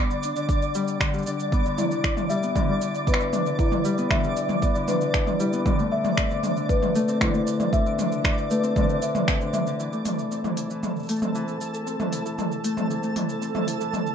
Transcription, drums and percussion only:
0.10 cabasa
0.23 cabasa
0.36 cabasa
0.49 kick, cabasa
0.62 cabasa
0.75 cabasa
0.88 cabasa
1.01 finger snap, kick, cabasa
1.14 cabasa
1.18 cabasa
1.22 cabasa
1.27 cabasa
1.40 cabasa
1.52 kick, cabasa
1.66 cabasa
1.78 mid tom, cabasa
1.91 cabasa
2.04 finger snap, kick, cabasa
2.17 mid tom, cabasa
2.30 cabasa
2.43 cabasa
2.56 kick, mid tom, cabasa
2.82 cabasa
2.95 cabasa
3.07 kick, cabasa
3.14 finger snap
3.20 cabasa
3.33 mid tom, cabasa
3.46 cabasa
3.59 kick, cabasa
3.72 mid tom, cabasa
3.85 cabasa
3.98 cabasa
4.11 finger snap, kick, mid tom, cabasa
4.24 cabasa
4.37 cabasa
4.49 mid tom, cabasa
4.62 kick, cabasa
4.75 cabasa
4.88 mid tom, cabasa
5.01 cabasa
5.14 finger snap, kick, cabasa
5.27 mid tom, cabasa
5.40 cabasa
5.53 cabasa
5.66 kick, mid tom, cabasa
5.79 cabasa
6.05 mid tom, cabasa
6.17 finger snap, kick, cabasa
6.31 cabasa
6.44 mid tom, cabasa
6.57 cabasa
6.69 kick, cabasa
6.82 mid tom, cabasa
6.95 cabasa
7.08 cabasa
7.21 finger snap, kick, mid tom, cabasa
7.34 cabasa
7.47 cabasa
7.60 mid tom, cabasa
7.73 kick, cabasa
7.86 cabasa
7.99 mid tom, cabasa
8.12 cabasa
8.24 finger snap, kick, cabasa
8.38 cabasa
8.51 cabasa
8.64 cabasa
8.76 kick, mid tom, cabasa
8.89 cabasa
9.02 cabasa
9.15 mid tom, cabasa
9.28 finger snap, kick, cabasa
9.41 cabasa
9.54 mid tom, cabasa
9.67 cabasa
9.80 cabasa
9.93 cabasa
10.05 mid tom, open hi-hat, cabasa
10.19 cabasa
10.32 cabasa
10.44 mid tom, cabasa
10.57 open hi-hat, cabasa
10.70 cabasa
10.83 mid tom, cabasa
10.96 cabasa
10.99 cabasa
11.03 cabasa
11.06 open hi-hat, cabasa
11.09 cabasa
11.13 cabasa
11.16 cabasa
11.19 mid tom, cabasa
11.22 cabasa
11.35 cabasa
11.48 cabasa
11.61 cabasa
11.74 cabasa
11.87 cabasa
12.00 mid tom, cabasa
12.13 open hi-hat, cabasa
12.26 cabasa
12.39 mid tom, cabasa
12.52 cabasa
12.64 open hi-hat, cabasa
12.77 mid tom, cabasa
12.90 cabasa
13.03 cabasa
13.16 mid tom, open hi-hat
13.29 cabasa
13.42 cabasa
13.55 mid tom, cabasa
13.68 open hi-hat, cabasa
13.81 cabasa
13.94 mid tom, cabasa
14.07 cabasa

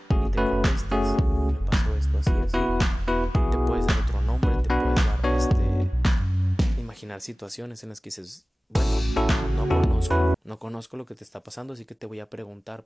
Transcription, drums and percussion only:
0.10 kick
0.64 kick, snare, clap
1.19 kick
1.73 kick, snare, clap
2.27 kick
2.81 kick, snare, clap
3.35 kick
3.89 kick, snare, clap
4.43 kick
4.97 kick, snare, clap
5.51 kick
6.05 kick, snare, clap
6.59 kick, snare
8.75 kick, crash
9.29 kick, snare, clap
9.84 kick

